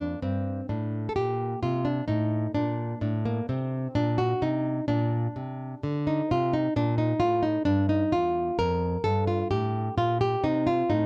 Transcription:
0.00 0.14 F2 medium
0.00 3.00 A#3 soft
0.00 0.22 D4 medium
0.22 0.60 G2 medium
0.22 0.68 C4 medium
0.69 1.07 A2 medium
0.69 1.08 D4 medium
1.09 1.15 A4 medium
1.16 1.54 A#2 medium
1.16 1.61 G4 medium
1.63 2.00 C3 medium
1.63 1.86 F4 medium
1.85 2.07 D4 medium
2.07 2.46 A2 medium
2.07 2.53 D#4 medium
2.54 2.93 A#2 medium
2.54 3.00 D4 medium
3.01 3.40 A2 medium
3.01 3.94 D4 soft
3.25 3.49 A#3 medium
3.49 3.87 C3 medium
3.49 3.94 C4 medium
3.95 4.33 A#2 medium
3.95 4.19 D4 loud
4.18 4.42 F#4 medium
4.42 4.80 C3 medium
4.42 4.87 D#4 medium
4.88 5.27 A#2 medium
4.88 6.02 D4 medium
5.36 5.74 C3 medium
5.83 6.20 D3 medium
6.07 6.30 D#4 medium
6.31 6.67 C3 medium
6.31 6.53 F4 medium
6.53 6.76 D#4 loud
6.76 7.12 A#2 medium
6.76 6.97 D4 loud
6.98 7.20 D#4 medium
7.20 7.57 A2 medium
7.20 7.43 F4 loud
7.43 7.65 D#4 medium
7.65 8.03 G2 medium
7.65 7.89 D4 loud
7.89 8.12 D#4 loud
8.12 8.50 E2 medium
8.12 8.57 F4 loud
8.59 8.96 F2 medium
8.59 9.03 A#4 loud
9.04 9.42 G2 medium
9.04 9.27 A4 loud
9.28 9.51 F4 medium
9.51 9.88 A2 medium
9.51 9.96 G4 loud
9.98 10.35 A#2 medium
9.98 10.21 F4 loud
10.21 10.44 G4 loud
10.44 10.82 C3 medium
10.44 11.06 C4 medium
10.44 10.68 D#4 loud
10.67 10.91 F4 loud
10.90 11.06 A2 medium
10.90 11.06 D#4 loud

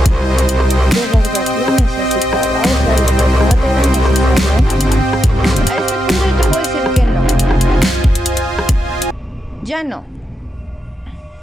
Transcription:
0.00 0.75 F4 medium
0.00 6.92 C5 medium
0.00 9.11 C5 medium
0.00 6.92 D#5 medium
0.05 0.90 C2 loud
0.05 8.34 C4 medium
0.05 6.92 C4 medium
0.05 6.92 G5 medium
0.05 kick loud
0.05 closed hi-hat medium
0.31 6.96 G4 medium
0.38 closed hi-hat soft
0.49 closed hi-hat medium
0.60 cross-stick medium
0.67 4.67 D#5 medium
0.67 closed hi-hat soft
0.92 snare loud
0.92 closed hi-hat medium
1.14 kick loud
1.25 closed hi-hat soft
1.35 closed hi-hat medium
1.46 closed hi-hat medium
1.68 cross-stick medium
1.78 kick loud
1.78 closed hi-hat medium
2.11 closed hi-hat soft
2.22 closed hi-hat medium
2.33 cross-stick medium
2.43 closed hi-hat soft
2.65 2.85 C#2 loud
2.65 snare loud
2.65 closed hi-hat medium
2.86 3.49 C2 loud
2.98 closed hi-hat soft
3.08 closed hi-hat medium
3.19 closed hi-hat medium
3.41 cross-stick medium
3.51 4.36 C2 loud
3.51 kick loud
3.51 closed hi-hat medium
3.84 closed hi-hat soft
3.94 closed hi-hat medium
4.05 cross-stick medium
4.16 closed hi-hat medium
4.37 4.57 C#2 loud
4.37 snare loud
4.37 closed hi-hat medium
4.53 8.68 F5 medium
4.59 5.00 G1 loud
4.59 kick medium
4.70 closed hi-hat soft
4.81 closed hi-hat medium
4.92 closed hi-hat medium
5.13 cross-stick medium
5.24 5.65 C2 loud
5.24 kick loud
5.24 closed hi-hat medium
5.45 snare medium
5.56 closed hi-hat medium
5.67 closed hi-hat medium
5.78 cross-stick medium
5.88 closed hi-hat medium
6.10 6.51 C2 loud
6.10 snare loud
6.10 closed hi-hat medium
6.43 closed hi-hat medium
6.53 closed hi-hat medium
6.64 closed hi-hat medium
6.86 cross-stick medium
6.96 7.81 F1 loud
6.96 9.11 F4 medium
6.96 9.11 C5 medium
6.96 9.11 D#5 medium
6.96 9.11 G#5 medium
6.96 kick loud
6.96 closed hi-hat medium
7.29 closed hi-hat medium
7.39 closed hi-hat medium
7.51 cross-stick medium
7.61 closed hi-hat medium
7.83 snare loud
7.83 closed hi-hat medium
8.04 kick loud
8.09 9.11 G#5 medium
8.15 closed hi-hat medium
8.26 closed hi-hat medium
8.37 closed hi-hat medium
8.59 cross-stick medium
8.69 kick loud
8.69 closed hi-hat medium
9.02 closed hi-hat medium

